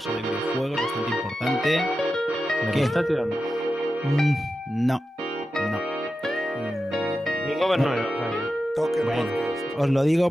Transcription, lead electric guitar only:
0, 0, Header, 1, 2, 480
1, 0, Start_track
1, 0, Tempo, 686499
1, 41, Time_signature, 4, 2, 24, 8
1, 7045, End_track
2, 0, Start_track
2, 0, Title_t, "Lead electric guitar"
2, 0, Program_c, 0, 29
2, 0, Note_on_c, 0, 82, 87
2, 269, Note_off_c, 0, 82, 0
2, 545, Note_on_c, 0, 85, 104
2, 766, Note_off_c, 0, 85, 0
2, 783, Note_on_c, 0, 82, 91
2, 905, Note_off_c, 0, 82, 0
2, 905, Note_on_c, 0, 85, 92
2, 1006, Note_off_c, 0, 85, 0
2, 1026, Note_on_c, 0, 78, 92
2, 1136, Note_off_c, 0, 78, 0
2, 1144, Note_on_c, 0, 75, 93
2, 1245, Note_off_c, 0, 75, 0
2, 1253, Note_on_c, 0, 78, 88
2, 1369, Note_off_c, 0, 78, 0
2, 1390, Note_on_c, 0, 73, 100
2, 1489, Note_off_c, 0, 73, 0
2, 1497, Note_on_c, 0, 70, 104
2, 1611, Note_off_c, 0, 70, 0
2, 1636, Note_on_c, 0, 73, 107
2, 1732, Note_off_c, 0, 73, 0
2, 1745, Note_on_c, 0, 75, 99
2, 1966, Note_off_c, 0, 75, 0
2, 1974, Note_on_c, 0, 70, 93
2, 2899, Note_off_c, 0, 70, 0
2, 2932, Note_on_c, 0, 79, 101
2, 3858, Note_off_c, 0, 79, 0
2, 3887, Note_on_c, 0, 75, 97
2, 4360, Note_off_c, 0, 75, 0
2, 4368, Note_on_c, 0, 75, 86
2, 4739, Note_off_c, 0, 75, 0
2, 4739, Note_on_c, 0, 73, 86
2, 4845, Note_off_c, 0, 73, 0
2, 4848, Note_on_c, 0, 73, 81
2, 5077, Note_off_c, 0, 73, 0
2, 5079, Note_on_c, 0, 75, 82
2, 5323, Note_off_c, 0, 75, 0
2, 5326, Note_on_c, 0, 73, 82
2, 5547, Note_off_c, 0, 73, 0
2, 5572, Note_on_c, 0, 69, 84
2, 5814, Note_off_c, 0, 69, 0
2, 5818, Note_on_c, 0, 70, 76
2, 7045, Note_off_c, 0, 70, 0
2, 7045, End_track
0, 0, End_of_file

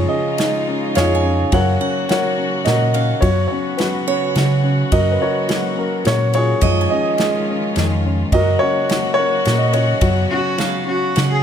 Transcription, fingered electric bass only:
0, 0, Header, 1, 2, 480
1, 0, Start_track
1, 0, Key_signature, 6, "major"
1, 0, Tempo, 566572
1, 1289, Time_signature, 3, 2, 24, 8
1, 9681, End_track
2, 0, Start_track
2, 0, Title_t, "Fingered electric bass"
2, 0, Program_c, 0, 33
2, 820, Note_on_c, 0, 41, 98
2, 1211, Note_off_c, 0, 41, 0
2, 1297, Note_on_c, 0, 42, 86
2, 1491, Note_off_c, 0, 42, 0
2, 2258, Note_on_c, 0, 46, 86
2, 2646, Note_off_c, 0, 46, 0
2, 2736, Note_on_c, 0, 42, 80
2, 2927, Note_off_c, 0, 42, 0
2, 3692, Note_on_c, 0, 49, 88
2, 4087, Note_off_c, 0, 49, 0
2, 4176, Note_on_c, 0, 42, 75
2, 4371, Note_off_c, 0, 42, 0
2, 5137, Note_on_c, 0, 46, 96
2, 5532, Note_off_c, 0, 46, 0
2, 5614, Note_on_c, 0, 42, 77
2, 5812, Note_off_c, 0, 42, 0
2, 6579, Note_on_c, 0, 41, 97
2, 6971, Note_off_c, 0, 41, 0
2, 7055, Note_on_c, 0, 42, 87
2, 7250, Note_off_c, 0, 42, 0
2, 8019, Note_on_c, 0, 46, 95
2, 8407, Note_off_c, 0, 46, 0
2, 8489, Note_on_c, 0, 42, 83
2, 8684, Note_off_c, 0, 42, 0
2, 9464, Note_on_c, 0, 49, 87
2, 9681, Note_off_c, 0, 49, 0
2, 9681, End_track
0, 0, End_of_file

